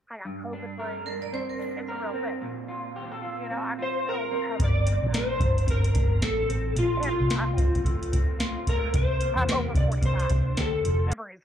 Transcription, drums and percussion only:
4.60 kick loud
4.60 closed hi-hat medium
4.87 closed hi-hat medium
5.14 snare loud
5.14 closed hi-hat medium
5.40 kick medium
5.40 closed hi-hat medium
5.58 closed hi-hat soft
5.67 kick medium
5.67 closed hi-hat medium
5.84 closed hi-hat soft
5.95 kick medium
5.95 closed hi-hat medium
6.22 snare loud
6.22 closed hi-hat medium
6.50 closed hi-hat medium
6.76 closed hi-hat medium
7.03 closed hi-hat medium
7.30 snare loud
7.30 closed hi-hat medium
7.58 kick medium
7.58 closed hi-hat medium
7.75 kick medium
7.75 closed hi-hat soft
7.85 kick medium
7.85 closed hi-hat medium
8.03 closed hi-hat soft
8.13 kick medium
8.13 closed hi-hat medium
8.40 snare loud
8.40 closed hi-hat medium
8.67 kick medium
8.67 closed hi-hat medium
8.94 kick medium
8.94 closed hi-hat medium
9.21 closed hi-hat medium
9.49 snare loud
9.49 closed hi-hat medium
9.75 kick medium
9.75 closed hi-hat medium
9.92 closed hi-hat soft
10.02 kick medium
10.02 closed hi-hat medium
10.20 closed hi-hat soft
10.30 kick medium
10.30 closed hi-hat medium
10.57 snare loud
10.57 closed hi-hat medium
10.85 closed hi-hat medium

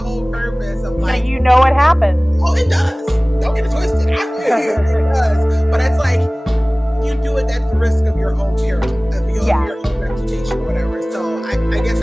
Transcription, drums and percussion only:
3.08 kick loud
3.08 cross-stick medium
6.46 kick loud
6.46 cross-stick medium
8.58 shaker medium
8.83 mid tom medium
9.42 shaker medium
9.84 kick loud
9.84 cross-stick medium
10.28 shaker medium
11.11 shaker medium
11.96 shaker medium

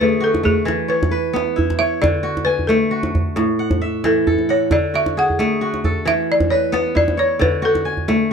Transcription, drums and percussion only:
0.01 djembe slap medium
0.34 djembe slap medium
0.34 djembe tone medium
0.46 djembe slap soft
0.46 djembe bass medium
0.68 djembe slap medium
0.90 djembe slap soft
1.03 djembe slap medium
1.03 djembe tone medium
1.03 djembe bass medium
1.14 djembe slap soft
1.36 djembe slap medium
1.48 djembe slap soft
1.58 djembe bass medium
1.70 djembe slap medium
1.70 djembe tone medium
2.04 djembe slap medium
2.04 djembe bass medium
2.14 djembe slap soft
2.37 djembe slap soft
2.37 djembe tone medium
2.59 djembe bass soft
2.70 djembe slap medium
3.03 djembe slap medium
3.03 djembe tone medium
3.15 djembe slap soft
3.15 djembe bass medium
3.37 djembe slap medium
3.59 djembe slap soft
3.71 djembe slap medium
3.71 djembe tone medium
3.71 djembe bass medium
3.82 djembe slap soft
4.04 djembe slap medium
4.17 djembe slap soft
4.27 djembe bass medium
4.38 djembe tone medium
4.71 djembe slap medium
4.71 djembe bass medium
4.83 djembe slap soft
5.06 djembe slap soft
5.06 djembe tone medium
5.30 djembe bass soft
5.40 djembe slap medium
5.74 djembe slap soft
5.84 djembe slap soft
5.84 djembe bass medium
6.08 djembe slap medium
6.30 djembe slap soft
6.40 djembe slap medium
6.40 djembe tone medium
6.40 djembe bass medium
6.74 djembe slap medium
6.86 djembe slap soft
6.96 djembe bass medium
7.08 djembe slap medium
7.08 djembe tone medium
7.42 djembe slap medium
7.42 djembe bass medium
7.75 djembe slap medium
7.75 djembe tone medium
7.86 djembe slap soft
7.97 djembe slap soft
7.97 djembe bass soft
8.09 djembe slap medium

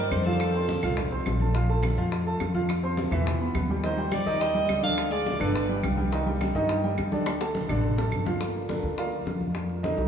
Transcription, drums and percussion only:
0.11 high bongo soft
0.11 low bongo medium
0.11 high conga soft
0.11 claves medium
0.26 high conga medium
0.40 high bongo medium
0.40 high conga soft
0.40 claves medium
0.54 high bongo soft
0.54 high conga soft
0.69 high bongo medium
0.69 high conga medium
0.83 high bongo soft
0.83 high conga soft
0.83 low conga medium
0.83 claves medium
0.97 high bongo medium
0.97 high conga soft
0.97 low conga medium
1.11 high bongo soft
1.11 high conga soft
1.26 high bongo soft
1.26 low bongo medium
1.26 high conga medium
1.26 claves medium
1.40 high conga medium
1.54 high bongo medium
1.54 high conga soft
1.69 high bongo soft
1.69 high conga soft
1.83 high bongo medium
1.83 high conga medium
1.83 claves medium
1.98 high bongo soft
2.11 high bongo medium
2.11 high conga soft
2.26 high bongo soft
2.26 high conga soft
2.40 high bongo soft
2.40 low bongo medium
2.40 high conga soft
2.40 claves medium
2.55 high conga medium
2.69 high bongo medium
2.69 high conga soft
2.69 claves medium
2.83 high bongo soft
2.83 high conga soft
2.97 high bongo medium
2.97 high conga medium
3.12 high bongo soft
3.12 high conga soft
3.12 low conga medium
3.12 claves medium
3.26 high bongo medium
3.26 high conga soft
3.26 low conga medium
3.40 high bongo soft
3.40 high conga soft
3.55 high bongo soft
3.55 low bongo medium
3.55 high conga medium
3.55 claves medium
3.69 high conga medium
3.84 high bongo medium
3.84 high conga soft
3.98 high bongo soft
3.98 high conga soft
4.12 high bongo medium
4.12 high conga medium
4.12 claves medium
4.26 high bongo soft
4.40 high bongo medium
4.40 high conga soft
4.55 high bongo soft
4.55 high conga soft
4.69 high bongo soft
4.69 low bongo medium
4.69 high conga soft
4.69 claves medium
4.83 high conga medium
4.98 high bongo medium
4.98 high conga soft
4.98 claves medium
5.12 high bongo soft
5.12 high conga soft
5.26 high bongo medium
5.26 high conga loud
5.41 high bongo soft
5.41 high conga soft
5.41 low conga medium
5.41 claves medium
5.55 high bongo medium
5.55 high conga soft
5.69 high bongo soft
5.69 high conga soft
5.83 high bongo soft
5.83 low bongo medium
5.83 high conga medium
5.83 claves medium
5.97 high conga medium
6.12 high bongo medium
6.12 high conga soft
6.27 high bongo soft
6.27 high conga soft
6.41 high bongo medium
6.41 high conga loud
6.41 claves medium
6.55 high bongo soft
6.69 high bongo medium
6.69 high conga soft
6.84 high bongo soft
6.84 high conga soft
6.98 high bongo soft
6.98 low bongo medium
6.98 high conga soft
6.98 claves medium
7.12 high conga medium
7.26 high bongo medium
7.26 high conga soft
7.26 claves medium
7.40 high bongo medium
7.40 high conga soft
7.55 high conga loud
7.69 low bongo medium
7.69 high conga soft
7.69 low conga medium
7.69 claves medium
7.83 high conga soft
7.83 low conga medium
7.97 low bongo medium
7.97 high conga soft
8.11 high conga medium
8.11 claves medium
8.26 low bongo medium
8.26 high conga medium
8.40 high bongo medium
8.40 high conga soft
8.55 high bongo soft
8.55 high conga soft
8.69 high bongo medium
8.69 high conga medium
8.84 high bongo soft
8.98 high bongo medium
8.98 high conga soft
9.12 high bongo soft
9.12 high conga soft
9.26 high bongo soft
9.26 low bongo medium
9.26 high conga soft
9.41 high conga medium
9.55 high bongo medium
9.55 high conga soft
9.69 high bongo soft
9.69 high conga soft
9.84 high bongo medium
9.84 high conga loud
9.98 high bongo soft
9.98 high conga soft
9.98 low conga medium

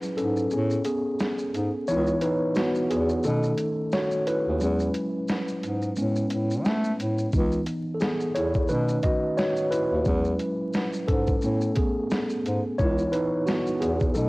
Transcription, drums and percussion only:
0.02 shaker soft
0.18 closed hi-hat medium
0.18 shaker soft
0.36 shaker soft
0.51 shaker medium
0.70 shaker soft
0.85 closed hi-hat medium
0.85 shaker soft
1.19 snare medium
1.19 shaker medium
1.38 shaker soft
1.54 closed hi-hat medium
1.54 shaker soft
1.87 shaker medium
2.06 shaker soft
2.21 closed hi-hat medium
2.21 shaker soft
2.55 snare loud
2.55 shaker medium
2.75 shaker soft
2.91 closed hi-hat medium
2.91 shaker soft
3.09 shaker soft
3.23 shaker medium
3.43 shaker soft
3.58 closed hi-hat medium
3.58 shaker soft
3.92 snare medium
3.92 shaker medium
4.11 shaker soft
4.27 closed hi-hat medium
4.27 shaker soft
4.60 shaker medium
4.79 shaker soft
4.94 closed hi-hat medium
4.94 shaker soft
5.28 snare loud
5.28 shaker medium
5.48 shaker soft
5.63 closed hi-hat medium
5.63 shaker soft
5.82 shaker soft
5.96 shaker medium
6.16 shaker soft
6.30 closed hi-hat medium
6.30 shaker soft
6.50 shaker soft
6.65 snare medium
6.65 shaker medium
6.84 shaker soft
7.00 closed hi-hat medium
7.00 shaker soft
7.18 shaker soft
7.33 kick loud
7.33 shaker medium
7.52 shaker soft
7.66 closed hi-hat medium
7.66 shaker soft
8.01 snare loud
8.01 shaker medium
8.20 shaker soft
8.36 closed hi-hat medium
8.36 shaker soft
8.54 kick medium
8.54 shaker soft
8.68 shaker medium
8.88 shaker soft
9.03 kick medium
9.03 closed hi-hat medium
9.03 shaker soft
9.38 snare medium
9.38 shaker medium
9.56 shaker soft
9.72 closed hi-hat medium
9.72 shaker soft
10.05 kick loud
10.05 shaker medium
10.24 shaker soft
10.39 closed hi-hat medium
10.39 shaker soft
10.73 snare loud
10.73 shaker medium
10.93 shaker soft
11.08 kick medium
11.08 closed hi-hat medium
11.08 shaker soft
11.27 kick medium
11.27 shaker soft
11.41 shaker medium
11.61 shaker soft
11.76 kick medium
11.76 closed hi-hat medium
11.76 shaker soft
12.11 snare loud
12.11 shaker medium
12.29 shaker soft
12.46 closed hi-hat medium
12.46 shaker soft
12.79 kick loud
12.79 shaker medium
12.98 shaker soft
13.13 closed hi-hat medium
13.13 shaker soft
13.47 snare loud
13.47 shaker medium
13.66 shaker soft
13.82 closed hi-hat medium
13.82 shaker soft
14.00 kick medium
14.00 shaker soft
14.14 shaker medium

